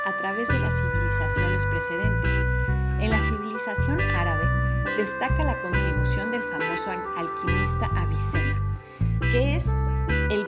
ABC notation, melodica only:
X:1
M:4/4
L:1/8
Q:1/4=69
K:Em
V:1 name="Melodica"
d B4- B F G | B d2 c2 B2 A | G3 z3 A B |]